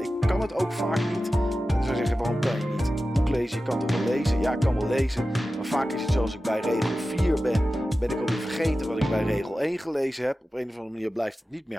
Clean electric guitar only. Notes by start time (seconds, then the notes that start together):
0.22 A#2 D4 F4 G4 A4
0.59 A#2 D4 F4 G4 A4
1.33 A#5
1.69 A#2 D4 F4 A#4 G5
1.88 F5
2.24 A#2 D4 F4 A4 D#5
2.42 D5
2.60 C5, muted clean electric guitar stroke
2.78 A#2 C4 G4 A#4
3.52 A#2 C4 G4 A#4
4.61 A#2 C4 G4 A#4
5.17 A#2 C4 G4 C5
5.53 muted clean electric guitar stroke
5.71 A#3 D#4 G4 A4
6.44 A#3 D#4 G4 A4
7.54 A#3 D#4 G4 A4
8.09 A#3 D#4 G4 A4
8.46 muted clean electric guitar stroke
9.01 C4 D4 A4